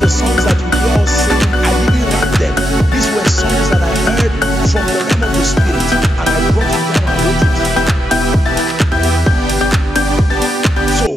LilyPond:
<<
  \new Staff \with { instrumentName = "Grand piano" } { \time 4/4 \key fis \phrygian \tempo 4 = 130 fis'''8 r16 fis'''16 r8 fis'''8 r16 a'''16 r16 a'''8 fis'''8 r16 | fis'''8 r16 fis'''16 r8 fis'''8 r16 a'''16 r8. fis'''8 r16 | fis'''8 r16 fis'''16 r8 fis'''8 r16 a'''16 r8. fis'''8 r16 | g'''8 r16 g'''16 r8 g'''8 r16 a'''16 r8. g'''8 r16 |
g'''8 r16 g'''16 r8 g'''8 r16 a'''16 r8. g'''8 r16 | g'''8 r16 g'''16 r8 g'''8 r16 a'''16 r8. g'''8 r16 | }
  \new Staff \with { instrumentName = "Supersaw synth" } { \time 4/4 \key fis \phrygian <b d' fis' d'' fis''>8 r16 <b d' fis' d'' fis''>16 r8 <b d' fis' d'' fis''>8 r16 <b d' fis' d'' a''>16 r16 <b d' fis' d'' a''>8 <b d' fis' d'' fis''>8 r16 | <a cis' fis' cis'' fis''>8 r16 <a cis' fis' cis'' fis''>16 r8 <a cis' fis' cis'' fis''>8 r16 <a cis' fis' cis'' a''>16 r8. <a cis' fis' cis'' fis''>8 r16 | <a cis' fis' cis'' fis''>8 r16 <a cis' fis' cis'' fis''>16 r8 <a cis' fis' cis'' fis''>8 r16 <a cis' fis' cis'' a''>16 r8. <a cis' fis' cis'' fis''>8 r16 | <b e' g' e'' g''>8 r16 <b e' g' e'' g''>16 r8 <b e' g' e'' g''>8 r16 <b e' g' e'' a''>16 r8. <b e' g' e'' g''>8 r16 |
<b e' g' e'' g''>8 r16 <b e' g' e'' g''>16 r8 <b e' g' e'' g''>8 r16 <b e' g' e'' a''>16 r8. <b e' g' e'' g''>8 r16 | <b d' g' d'' g''>8 r16 <b d' g' d'' g''>16 r8 <b d' g' d'' g''>8 r16 <b d' g' d'' a''>16 r8. <b d' g' d'' g''>8 r16 | }
  \new Staff \with { instrumentName = "Analog synth pad" } { \time 4/4 \key fis \phrygian << { fis'1~ | fis'1~ | fis'1 | <e b'>1~ |
<e b'>1 | g'1 | } \\ { <b d'>1 | <a cis'>1~ | <a cis'>1 | <e' g'>1~ |
<e' g'>1 | <b d'>1 | } >> }
  \new Staff \with { instrumentName = "Sub bass" } { \clef bass \time 4/4 \key fis \phrygian b,,8. b,,8. b,,8. b,,8 b,,8 b,,8. | fis,,8. fis,,8. fis,,8. fis,,16 r8. fis,,8. | fis,,8. fis,,8. fis,,8. fis,,16 r8. fis,,8. | e,,8. e,,8. e,,8. e,,16 r8. e,,8. |
e,,8. e,,8. e,,8. e,,16 r8. e,8. | g,,8. g,,8. g,,8. g,,16 r8. g,,8. | }
  \new DrumStaff \with { instrumentName = "Drums" } \drummode { \time 4/4 bd8 hho8 <hc bd>8 hho8 bd8 hho16 hc16 <hc bd>8 hho8 | bd8 <hho cymr>8 <hc bd>8 <hho cymr>8 bd8 <hho cymr>8 <hc bd>8 <hho cymr>8 | bd8 <hho cymr>8 <hc bd>8 <hho cymr>8 bd8 <hho cymr>16 hc16 <hc bd>8 <hho cymr>8 | bd8 <hho cymr>8 <hc bd>8 <hho cymr>8 bd8 <hho cymr>8 <hc bd>8 <hho cymr>8 |
bd8 <hho cymr>8 <hc bd>8 <hho cymr>8 bd8 <hho cymr>16 hc16 <hc bd>8 <hho cymr>8 | bd8 <hho cymr>8 <hc bd>8 <hho cymr>8 bd8 <hho cymr>8 <hc bd>8 <hho cymr>8 | }
>>